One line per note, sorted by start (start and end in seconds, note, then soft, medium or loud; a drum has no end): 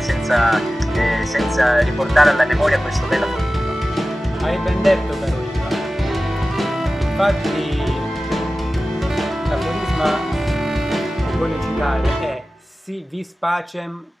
0.00 2.49 E3 medium
0.00 0.81 D4 medium
0.07 0.33 D2 loud
0.07 0.44 E3 medium
0.07 0.78 A3 medium
0.07 0.44 A3 medium
0.07 0.45 D4 medium
0.07 0.78 E4 medium
0.07 0.17 E4 medium
0.07 0.78 F#4 medium
0.07 0.94 F#4 medium
0.07 0.78 A4 medium
0.07 0.94 E5 medium
0.07 0.93 B5 medium
0.07 kick loud
0.07 hi-hat pedal medium
0.07 ride medium
0.12 0.96 F#4 medium
0.12 0.48 F#4 medium
0.36 kick medium
0.36 ride medium
0.43 0.75 D2 medium
0.43 snare soft
0.52 0.87 E3 medium
0.52 0.88 A3 medium
0.52 0.88 D4 medium
0.52 0.88 E4 loud
0.52 0.65 F#4 medium
0.52 0.65 A4 medium
0.52 0.65 E5 medium
0.52 snare loud
0.52 ride loud
0.66 ride soft
0.79 0.93 C2 medium
0.79 kick loud
0.79 ride medium
0.88 0.94 F#4 medium
0.88 0.94 A4 medium
0.88 0.93 E5 medium
0.88 snare soft
0.94 1.20 A1 loud
0.94 1.31 E3 medium
0.94 1.65 A3 medium
0.94 1.31 A3 medium
0.94 1.65 C4 medium
0.94 1.31 C4 medium
0.94 1.82 C4 medium
0.94 1.79 E4 medium
0.94 1.65 E4 medium
0.94 1.65 A4 loud
0.94 1.31 A4 loud
0.94 1.82 A4 medium
0.94 1.80 C5 medium
0.94 1.80 A5 medium
0.94 kick loud
0.94 ride medium
1.10 snare soft
1.23 1.37 A2 loud
1.23 ride medium
1.30 ride soft
1.38 1.63 B1 loud
1.38 1.74 E3 medium
1.38 1.74 A3 medium
1.38 1.74 C4 medium
1.38 1.51 A4 medium
1.38 1.74 A4 loud
1.38 1.51 C5 loud
1.38 1.52 E5 loud
1.38 snare loud
1.38 ride medium
1.65 1.79 C2 medium
1.65 ride medium
1.81 2.06 D2 loud
1.81 2.17 E3 medium
1.81 2.18 A3 medium
1.81 2.24 B3 medium
1.81 2.18 D4 medium
1.81 2.53 D4 medium
1.81 2.25 E4 medium
1.81 2.51 F#4 medium
1.81 2.24 F#4 medium
1.81 2.53 F#4 medium
1.81 2.18 F#4 medium
1.81 2.24 B4 medium
1.81 2.51 E5 medium
1.81 2.51 A5 medium
1.81 kick loud
1.81 ride medium
2.08 2.19 C#4 medium
2.08 kick loud
2.08 ride medium
2.16 2.23 D2 medium
2.16 2.39 D4 medium
2.16 snare soft
2.24 2.49 A1 medium
2.24 2.50 E3 medium
2.24 2.53 A3 medium
2.24 2.53 D4 medium
2.24 2.37 F#4 medium
2.24 2.53 F#4 medium
2.24 2.38 A4 medium
2.24 2.38 E5 loud
2.24 snare loud
2.24 ride medium
2.38 2.58 E4 medium
2.38 ride soft
2.52 2.66 C2 loud
2.52 3.02 E3 medium
2.52 6.97 E3 medium
2.52 3.02 G3 medium
2.52 3.54 G3 medium
2.52 3.38 G3 medium
2.52 3.54 C4 medium
2.52 3.03 C4 medium
2.52 3.38 C4 medium
2.52 3.52 E4 medium
2.52 3.38 E4 medium
2.52 3.54 E4 medium
2.52 3.03 E4 loud
2.52 3.38 C5 medium
2.52 3.52 E5 medium
2.52 3.52 B5 medium
2.52 kick loud
2.52 crash medium
2.57 3.02 F#4 medium
2.57 2.66 G4 medium
2.57 2.66 C5 medium
2.57 2.65 E5 medium
2.61 snare soft
2.67 2.92 G1 loud
2.67 ride medium
2.95 3.09 C3 loud
2.95 kick loud
2.95 ride medium
3.01 3.10 G4 loud
3.01 ride soft
3.09 3.35 B1 loud
3.09 3.47 E3 medium
3.09 3.47 G3 medium
3.09 3.47 C4 medium
3.09 3.24 G4 medium
3.09 3.37 B4 loud
3.09 3.24 C5 medium
3.09 3.24 E5 medium
3.09 snare loud
3.09 ride medium
3.13 3.48 G4 medium
3.36 3.53 C2 medium
3.36 4.24 A4 loud
3.36 kick medium
3.36 ride medium
3.54 3.79 D2 loud
3.54 3.90 E3 medium
3.54 5.96 A3 medium
3.54 3.90 A3 medium
3.54 4.24 D4 medium
3.54 3.90 D4 medium
3.54 4.40 F#4 medium
3.54 4.39 F#4 medium
3.54 4.24 F#4 medium
3.54 3.91 F#4 medium
3.54 4.24 A4 medium
3.54 4.24 D5 medium
3.54 4.39 E5 medium
3.54 4.39 A5 medium
3.54 kick loud
3.54 ride medium
3.81 kick medium
3.81 ride medium
3.90 4.21 D2 loud
3.90 snare soft
3.97 4.33 E3 medium
3.97 4.33 A3 medium
3.97 4.34 D4 medium
3.97 4.05 D#4 medium
3.97 4.10 F#4 medium
3.97 4.11 A4 medium
3.97 4.11 E5 medium
3.97 snare loud
3.97 ride medium
4.04 4.36 E4 loud
4.11 ride soft
4.24 4.39 C2 medium
4.24 kick loud
4.24 ride medium
4.33 4.39 F#4 medium
4.33 4.39 A4 medium
4.33 4.39 E5 medium
4.33 snare soft
4.40 4.65 A1 loud
4.40 4.76 E3 medium
4.40 4.76 A3 medium
4.40 5.27 C4 medium
4.40 5.11 C4 medium
4.40 4.77 C4 medium
4.40 5.10 E4 medium
4.40 4.48 G4 medium
4.40 5.11 A4 medium
4.40 5.26 A4 medium
4.40 5.27 A4 medium
4.40 5.11 C5 medium
4.40 5.26 E5 medium
4.40 5.26 C6 medium
4.40 kick loud
4.40 ride medium
4.48 4.80 A4 loud
4.68 4.82 A2 loud
4.68 kick loud
4.68 ride medium
4.84 5.09 B1 medium
4.84 5.20 E3 medium
4.84 5.20 A3 medium
4.84 5.20 C4 medium
4.84 4.97 A4 medium
4.84 5.21 A4 loud
4.84 4.97 C5 medium
4.84 4.97 E5 loud
4.84 snare loud
4.84 ride medium
5.12 5.27 C2 medium
5.12 open hi-hat medium
5.12 ride medium
5.27 5.52 D2 loud
5.27 5.63 E3 medium
5.27 5.63 A3 medium
5.27 5.98 D4 medium
5.27 5.63 D4 medium
5.27 5.71 D4 medium
5.27 5.98 F#4 medium
5.27 5.97 F#4 medium
5.27 5.70 F#4 medium
5.27 5.63 F#4 loud
5.27 5.70 A4 medium
5.27 5.71 D5 medium
5.27 5.97 E5 medium
5.27 5.98 A5 loud
5.27 kick loud
5.27 hi-hat pedal medium
5.27 ride medium
5.55 kick loud
5.55 ride medium
5.61 5.94 D2 medium
5.61 5.69 C#4 medium
5.67 5.98 E3 medium
5.67 5.99 A3 medium
5.67 6.12 D4 loud
5.67 5.83 F#4 medium
5.67 ride loud
5.71 5.99 D4 medium
5.71 5.99 F#4 medium
5.71 5.84 A4 loud
5.71 5.84 E5 loud
5.71 snare loud
5.85 ride soft
5.98 6.17 C2 loud
5.98 6.49 E3 medium
5.98 6.84 G3 medium
5.98 6.49 G3 medium
5.98 7.00 G3 medium
5.98 6.84 B3 medium
5.98 7.00 C4 medium
5.98 6.49 C4 medium
5.98 6.99 E4 medium
5.98 7.00 E4 medium
5.98 6.84 E4 medium
5.98 6.49 E4 medium
5.98 6.84 B4 medium
5.98 6.98 E5 medium
5.98 6.99 B5 medium
5.98 kick loud
5.98 crash medium
6.06 6.53 F#4 medium
6.06 6.13 G4 medium
6.06 6.12 C5 medium
6.06 6.12 E5 medium
6.14 6.39 G1 loud
6.14 ride medium
6.42 6.80 C3 loud
6.42 kick loud
6.42 ride medium
6.51 6.62 G4 loud
6.51 ride soft
6.58 6.94 E3 medium
6.58 6.94 G3 medium
6.58 6.94 C4 medium
6.58 6.88 E4 loud
6.58 6.70 G4 medium
6.58 6.94 G4 medium
6.58 6.70 C5 medium
6.58 6.71 E5 loud
6.58 snare loud
6.58 ride medium
6.86 6.99 C2 loud
6.86 7.72 D4 medium
6.86 kick loud
6.86 ride medium
6.99 7.25 D2 loud
6.99 12.00 E3 medium
6.99 7.36 E3 medium
6.99 8.71 A3 medium
6.99 7.70 A3 medium
6.99 7.37 A3 medium
6.99 7.86 D4 medium
6.99 7.37 D4 medium
6.99 7.70 E4 medium
6.99 7.86 F#4 medium
6.99 7.85 F#4 medium
6.99 7.70 F#4 medium
6.99 7.70 A4 medium
6.99 7.85 E5 medium
6.99 7.85 A5 loud
6.99 kick loud
6.99 ride medium
7.03 7.37 F#4 medium
7.29 kick loud
7.29 ride medium
7.36 7.67 D2 loud
7.36 snare soft
7.44 7.79 E3 loud
7.44 7.80 A3 medium
7.44 7.80 D4 medium
7.44 7.56 F#4 medium
7.44 7.81 F#4 loud
7.44 7.57 A4 loud
7.44 7.57 E5 loud
7.44 snare loud
7.44 ride loud
7.59 ride soft
7.72 7.86 B1 loud
7.72 kick loud
7.72 ride medium
7.80 7.86 F#4 medium
7.80 7.85 A4 medium
7.80 7.85 E5 medium
7.86 8.11 A1 loud
7.86 8.22 E3 medium
7.86 8.23 A3 medium
7.86 7.94 B3 medium
7.86 8.72 C4 medium
7.86 8.58 C4 medium
7.86 8.58 E4 medium
7.86 8.72 A4 medium
7.86 8.57 A4 medium
7.86 8.23 A4 loud
7.86 8.58 C5 loud
7.86 8.72 E5 medium
7.86 8.72 C6 medium
7.86 kick loud
7.86 ride medium
7.93 8.26 C4 medium
8.15 8.29 B1 loud
8.15 ride medium
8.24 ride soft
8.30 8.55 B1 loud
8.30 8.66 E3 loud
8.30 8.66 A3 medium
8.30 8.67 C4 medium
8.30 8.43 A4 medium
8.30 8.67 A4 medium
8.30 8.44 C5 medium
8.30 8.44 E5 medium
8.30 snare loud
8.30 ride medium
8.59 8.72 C2 loud
8.59 ride medium
8.72 8.98 D2 loud
8.72 9.10 E3 medium
8.72 9.43 A3 medium
8.72 9.10 A3 medium
8.72 9.17 C4 medium
8.72 9.43 D4 medium
8.72 9.43 F#4 medium
8.72 9.17 F#4 medium
8.72 9.17 A4 medium
8.72 9.17 C5 medium
8.72 9.43 E5 medium
8.72 9.43 A5 medium
8.72 kick loud
8.72 ride medium
8.76 9.10 D4 medium
8.76 9.11 F#4 loud
9.02 9.09 C#4 loud
9.02 kick medium
9.02 ride medium
9.09 9.41 D2 medium
9.09 9.32 D4 loud
9.09 snare soft
9.17 9.44 E3 medium
9.17 9.45 A3 medium
9.17 9.46 D4 medium
9.17 9.30 F#4 medium
9.17 9.46 F#4 medium
9.17 9.30 A4 medium
9.17 9.30 E5 loud
9.17 snare loud
9.17 ride medium
9.31 9.62 E4 loud
9.31 ride soft
9.45 9.59 C2 loud
9.45 9.95 E3 medium
9.45 10.30 G3 medium
9.45 10.46 G3 medium
9.45 9.95 G3 medium
9.45 10.30 B3 medium
9.45 10.46 C4 medium
9.45 9.95 C4 medium
9.45 10.46 E4 medium
9.45 10.45 E4 medium
9.45 10.30 E4 medium
9.45 9.95 E4 medium
9.45 10.30 B4 loud
9.45 10.45 E5 medium
9.45 10.45 B5 medium
9.45 kick loud
9.45 ride medium
9.52 9.58 G4 medium
9.52 9.58 C5 medium
9.52 9.58 E5 medium
9.52 snare soft
9.60 9.85 G1 loud
9.60 10.34 F#4 loud
9.60 ride medium
9.88 10.02 C3 loud
9.88 kick loud
9.88 ride medium
9.97 ride soft
10.04 10.28 B1 medium
10.04 10.39 E3 medium
10.04 10.40 G3 medium
10.04 10.40 C4 medium
10.04 10.16 G4 medium
10.04 10.40 G4 medium
10.04 10.16 C5 medium
10.04 10.17 E5 loud
10.04 snare loud
10.04 ride medium
10.32 10.45 C2 medium
10.32 11.23 D4 loud
10.32 kick medium
10.32 open hi-hat medium
10.32 ride medium
10.47 10.72 D2 loud
10.47 10.82 E3 medium
10.47 10.83 A3 medium
10.47 11.17 A3 medium
10.47 12.04 A3 medium
10.47 11.33 D4 medium
10.47 10.83 D4 medium
10.47 11.17 E4 medium
10.47 11.32 F#4 medium
10.47 11.17 F#4 medium
10.47 10.83 F#4 medium
10.47 11.17 A4 medium
10.47 11.32 E5 medium
10.47 11.32 A5 medium
10.47 kick loud
10.47 hi-hat pedal medium
10.47 ride medium
10.75 kick medium
10.75 ride medium
10.82 10.89 D2 medium
10.89 11.26 E3 medium
10.89 11.26 A3 medium
10.89 11.26 D4 medium
10.89 11.02 F#4 medium
10.89 11.27 F#4 medium
10.89 11.03 A4 medium
10.89 11.03 E5 loud
10.89 snare loud
10.89 ride medium
11.04 muted upright bass stroke soft
11.04 ride soft
11.18 11.32 B1 loud
11.18 12.05 C4 medium
11.18 kick medium
11.18 ride medium
11.25 11.32 F#4 medium
11.25 11.31 A4 medium
11.25 11.31 E5 medium
11.25 snare soft
11.33 11.58 A1 loud
11.33 11.69 E3 medium
11.33 11.69 A3 medium
11.33 12.04 A3 medium
11.33 11.69 C4 medium
11.33 12.04 C4 medium
11.33 12.04 E4 medium
11.33 11.41 G4 medium
11.33 12.04 A4 loud
11.33 12.05 A4 medium
11.33 12.04 C5 medium
11.33 12.04 A5 medium
11.33 kick medium
11.40 11.72 A4 medium
11.61 11.75 A2 loud
11.76 12.01 B1 loud
11.76 12.03 E3 medium
11.76 12.05 A3 medium
11.76 11.84 B3 medium
11.76 11.89 E4 medium
11.76 11.89 A4 medium
11.76 12.05 A4 loud
11.76 11.90 C5 loud
11.83 12.08 C4 medium
12.04 12.19 D2 medium
12.04 12.19 E3 medium
12.04 12.16 F#3 loud
12.04 12.16 A3 loud
12.04 12.20 A3 medium
12.04 12.19 D4 medium
12.04 12.16 E4 medium
12.04 12.14 F#4 medium
12.04 12.19 F#4 medium
12.04 12.20 F#4 medium
12.04 12.14 A4 medium
12.04 12.16 A4 loud
12.04 12.19 E5 medium
12.04 12.14 E5 medium
12.04 12.19 A5 loud
12.04 kick loud
12.04 crash medium